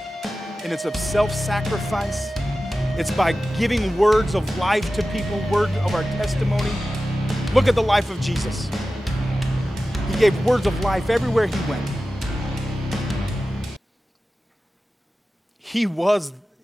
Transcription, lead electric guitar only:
0.00 0.22 F5 loud
0.25 0.61 G5 loud
0.61 1.31 D#5 loud
1.32 1.68 D#5 medium
1.69 2.03 F5 loud
2.03 2.38 D#5 medium
2.40 2.73 F5 loud
2.73 3.09 D#5 medium
3.09 3.58 C5 medium
4.85 5.46 D#5 medium
5.46 5.74 D5 medium
5.75 5.90 F5 loud
5.92 6.40 D#5 medium

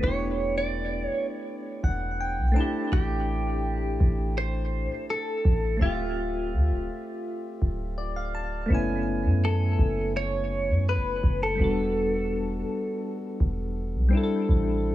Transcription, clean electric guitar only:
0.04 0.57 C#5 medium
0.58 1.05 D5 medium
1.05 1.26 C#5 medium
2.93 4.37 G4 medium
4.38 5.05 C5 loud
5.10 5.78 A4 loud
5.82 7.94 F4 medium
9.45 10.12 A4 medium
10.17 10.89 C#5 loud
10.89 11.43 B4 medium
11.43 14.09 A4 medium

